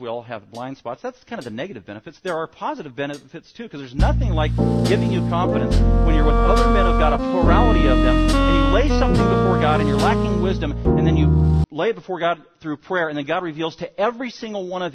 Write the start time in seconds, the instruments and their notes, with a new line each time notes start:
0.54 closed hi-hat
1.41 closed hi-hat
2.27 closed hi-hat
3.13 closed hi-hat
3.99 upright bass A#1, brush sweep, snare
4.58 upright piano A#2 F3 C4 D4 A4
4.84 snare, hi-hat pedal
5.41 upright piano C4 D4 F4 C5
5.50 tenor saxophone A3
5.71 upright bass F1, brush sweep, snare
5.78 tenor saxophone A#3
6.56 snare, hi-hat pedal
7.15 tenor saxophone C4, muted upright bass stroke
7.42 upright bass F1, upright piano F3 G#3 B3 D#4 G#4, brush sweep
7.47 tenor saxophone D#4
8.28 snare, hi-hat pedal
8.33 tenor saxophone C#4
8.89 tenor saxophone B3
9.08 upright piano F3 G#3
9.13 upright bass A#1, upright piano A#3 D4, brush sweep, snare
9.18 tenor saxophone A#3, upright piano G#4
9.74 tenor saxophone G#3
9.98 snare, hi-hat pedal
10.84 upright bass D#2, upright piano C#3 D#3 F#3 A#3 F4, brush sweep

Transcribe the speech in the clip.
We all have blind spots. That's kind of the negative benefits. There are positive benefits too, because there's nothing like giving you confidence when you're with other men of God, a plurality of them, and you lay something before God and you're lacking wisdom, and then you lay it before God through prayer, and then God reveals to every single one of